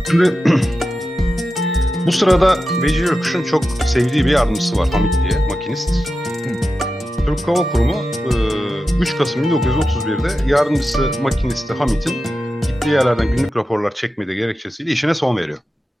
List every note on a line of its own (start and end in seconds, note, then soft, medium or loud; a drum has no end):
0.00 13.49 A#6 medium
0.05 0.23 F3 medium
0.05 0.41 A#4 loud
0.05 0.79 C5 loud
0.05 closed hi-hat medium
0.05 shaker medium
0.25 0.61 C3 loud
0.25 closed hi-hat soft
0.25 shaker soft
0.62 0.98 A#2 loud
0.62 kick loud
0.62 closed hi-hat soft
0.62 shaker medium
0.72 closed hi-hat soft
0.80 1.52 A#4 medium
0.80 snare medium
0.80 closed hi-hat medium
0.80 shaker medium
0.91 closed hi-hat soft
1.00 1.18 C3 medium
1.00 shaker soft
1.18 1.31 D#1 medium
1.18 1.36 F3 medium
1.18 1.54 A#4 medium
1.18 kick loud
1.38 1.48 A#3 medium
1.38 closed hi-hat soft
1.38 shaker medium
1.51 closed hi-hat soft
1.55 1.73 F3 medium
1.55 2.33 A4 medium
1.55 closed hi-hat medium
1.55 shaker medium
1.62 closed hi-hat soft
1.74 1.87 A#1 loud
1.74 1.92 C3 medium
1.74 closed hi-hat soft
1.74 shaker soft
1.81 shaker soft
1.87 shaker soft
1.94 2.11 F3 medium
1.94 shaker soft
2.00 shaker soft
2.06 shaker soft
2.12 2.29 C3 loud
2.12 closed hi-hat soft
2.12 shaker medium
2.29 2.44 F1 loud
2.29 2.48 A#2 medium
2.29 2.66 A#4 loud
2.29 kick loud
2.29 closed hi-hat medium
2.29 shaker medium
2.49 2.68 C3 medium
2.49 closed hi-hat soft
2.49 shaker soft
2.55 closed hi-hat soft
2.62 closed hi-hat soft
2.66 2.86 F3 medium
2.66 3.05 A#4 loud
2.66 3.03 D5 loud
2.66 closed hi-hat soft
2.75 closed hi-hat soft
2.81 closed hi-hat soft
2.87 3.00 F1 medium
2.87 2.99 A#3 medium
2.87 closed hi-hat soft
2.87 shaker medium
3.03 3.24 F3 medium
3.03 3.82 C5 medium
3.03 closed hi-hat medium
3.03 shaker medium
3.25 3.61 C3 loud
3.25 closed hi-hat soft
3.25 shaker soft
3.62 3.98 A#2 loud
3.62 kick loud
3.62 closed hi-hat soft
3.62 shaker medium
3.69 shaker medium
3.75 shaker soft
3.79 3.94 C2 medium
3.79 4.17 A#4 medium
3.79 4.96 F5 loud
3.79 snare medium
3.79 closed hi-hat medium
3.79 shaker medium
3.88 shaker soft
3.94 shaker soft
4.00 4.18 C3 medium
4.00 closed hi-hat soft
4.00 shaker soft
4.04 closed hi-hat soft
4.09 closed hi-hat soft
4.13 closed hi-hat soft
4.18 4.36 F3 medium
4.18 kick loud
4.18 closed hi-hat soft
4.23 closed hi-hat soft
4.28 closed hi-hat soft
4.32 closed hi-hat soft
4.37 4.50 F1 medium
4.37 4.48 A#3 medium
4.37 closed hi-hat soft
4.37 shaker medium
4.55 4.73 F3 medium
4.55 closed hi-hat medium
4.55 shaker medium
4.65 shaker soft
4.74 4.87 C2 medium
4.74 4.92 C3 medium
4.74 kick medium
4.74 closed hi-hat soft
4.74 shaker soft
4.85 shaker soft
4.92 5.06 F1 loud
4.92 5.11 F3 loud
4.92 6.01 A4 loud
5.12 5.25 C2 medium
5.12 5.30 C3 medium
5.12 closed hi-hat soft
5.12 shaker medium
5.30 5.43 G1 loud
5.30 5.49 G2 medium
5.30 5.66 A#4 loud
5.30 kick loud
5.30 closed hi-hat medium
5.30 shaker medium
5.50 5.68 A#2 medium
5.50 closed hi-hat soft
5.50 shaker soft
5.69 5.86 D3 medium
5.87 6.00 G1 loud
5.87 5.98 F3 medium
5.87 closed hi-hat soft
5.87 shaker medium
6.05 6.23 D3 medium
6.05 6.79 A#4 medium
6.05 closed hi-hat medium
6.05 shaker medium
6.25 6.61 A#2 loud
6.25 closed hi-hat soft
6.25 shaker soft
6.29 closed hi-hat soft
6.34 closed hi-hat soft
6.38 closed hi-hat soft
6.44 6.79 A#4 medium
6.44 closed hi-hat soft
6.49 closed hi-hat soft
6.54 closed hi-hat soft
6.58 closed hi-hat soft
6.62 6.98 G2 loud
6.62 kick loud
6.62 closed hi-hat soft
6.62 shaker medium
6.80 7.51 D5 medium
6.80 snare medium
6.80 closed hi-hat medium
6.80 shaker medium
7.00 7.18 A#2 medium
7.00 closed hi-hat soft
7.00 shaker soft
7.07 shaker soft
7.13 shaker soft
7.18 7.31 F1 medium
7.18 7.36 D3 medium
7.18 kick loud
7.38 7.54 G2 loud
7.38 closed hi-hat soft
7.38 shaker medium
7.55 7.73 D3 medium
7.55 8.30 D5 medium
7.55 closed hi-hat medium
7.55 shaker medium
7.75 7.87 C2 loud
7.75 7.92 A#2 medium
7.75 closed hi-hat soft
7.75 shaker soft
7.92 8.11 D3 loud
7.92 8.29 A#4 medium
8.12 8.29 A#2 loud
8.12 closed hi-hat soft
8.12 shaker medium
8.31 8.43 G1 loud
8.31 8.48 G2 medium
8.31 9.05 C5 loud
8.31 kick loud
8.31 closed hi-hat medium
8.31 shaker medium
8.50 8.68 A#2 medium
8.50 closed hi-hat soft
8.50 shaker soft
8.69 8.86 D3 medium
8.87 9.00 G1 loud
8.87 8.98 F3 medium
8.87 closed hi-hat soft
8.87 shaker medium
9.05 9.23 D3 medium
9.05 9.36 A#4 medium
9.05 9.42 A#4 medium
9.05 closed hi-hat medium
9.05 shaker medium
9.24 9.60 A#2 loud
9.24 closed hi-hat soft
9.24 shaker soft
9.37 9.43 A#4 medium
9.44 10.15 A4 medium
9.62 9.98 G2 loud
9.62 kick medium
9.62 closed hi-hat soft
9.81 9.93 D2 medium
9.81 snare medium
9.81 closed hi-hat medium
9.81 shaker medium
10.00 10.18 A#2 medium
10.00 closed hi-hat soft
10.00 shaker soft
10.19 10.36 D3 medium
10.19 kick loud
10.29 shaker medium
10.37 10.50 G1 loud
10.37 10.55 G2 loud
10.37 closed hi-hat soft
10.56 10.74 D3 medium
10.56 10.92 A#4 loud
10.56 shaker medium
10.75 10.92 A#2 medium
10.75 kick medium
10.75 closed hi-hat soft
10.75 shaker soft
10.78 closed hi-hat soft
10.80 closed hi-hat soft
10.82 closed hi-hat soft
10.84 closed hi-hat soft
10.87 closed hi-hat soft
10.89 closed hi-hat soft
10.91 11.06 D1 medium
10.91 11.11 D3 loud
10.91 12.07 D5 loud
10.91 closed hi-hat soft
11.13 11.29 A#2 loud
11.13 closed hi-hat soft
11.13 shaker medium
11.31 11.43 D#1 loud
11.31 11.48 G2 medium
11.31 kick loud
11.31 closed hi-hat medium
11.31 shaker medium
11.50 11.68 A#2 medium
11.50 closed hi-hat medium
11.50 shaker soft
11.69 11.86 C3 medium
11.69 12.04 A#4 medium
11.87 12.00 D#1 loud
11.87 11.98 D#3 medium
11.87 closed hi-hat soft
11.87 shaker medium
12.06 12.23 C3 medium
12.06 12.78 C5 loud
12.06 closed hi-hat medium
12.06 shaker medium
12.24 12.60 A#2 loud
12.24 closed hi-hat soft
12.24 shaker soft
12.62 12.98 G2 loud
12.62 kick loud
12.62 closed hi-hat soft
12.62 shaker medium
12.82 13.49 A#4 loud
12.82 snare medium
12.82 closed hi-hat medium
12.82 shaker medium
13.00 13.18 A#2 medium
13.00 closed hi-hat soft
13.00 shaker soft
13.19 13.31 C2 medium
13.19 13.36 C3 medium
13.19 13.49 A#4 medium
13.19 kick medium
13.37 13.49 G2 loud
13.37 closed hi-hat soft
13.37 shaker medium